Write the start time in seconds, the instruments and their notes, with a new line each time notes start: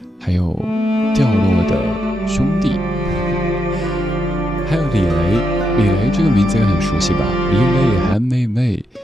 0.57 sub bass G1, ambient pad D3, synth drone D3 G4, cello A3, synth texture D5 D6
1.11 ambient pad G3
2.05 ambient pad C4
2.19 cello G3
2.33 ambient pad A4
2.72 cello F3
3.48 ambient pad F4
3.79 cello F3
4.88 cello F3
5.94 cello G3
7.01 cello F3
8.07 cello A3